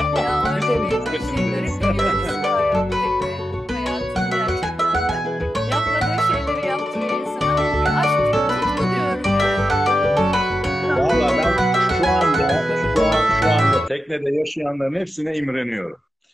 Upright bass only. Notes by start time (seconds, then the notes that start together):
Already playing: D2
0.28 D2
0.43 D3
0.74 F#2
0.89 B1
1.20 B1
1.35 B2
1.66 F#2
1.81 G1
2.12 G1
2.27 G2
2.59 D2
2.73 F#1
3.05 F#1
3.21 F#2
3.53 A#1
3.69 B1
4.01 B1
4.16 B2
4.47 F#2
4.62 E2
4.94 E2
5.09 E3
5.40 E2
5.55 A1
5.86 A1
6.01 A2
6.33 C#2
7.41 D2
7.73 D2
7.87 D3
8.19 A1
8.33 B1
8.65 B1
8.79 B2
9.10 D2
9.25 G1
9.57 G1
9.72 G2
10.03 D2
10.18 F#1
10.50 F#1
10.65 F#2
10.97 C#2
11.12 B1
11.44 B1
11.58 B2
11.90 F#2
12.05 E2
12.36 E2
12.51 E3
12.83 B1
12.97 A1
13.29 A1
13.43 A2
13.74 E2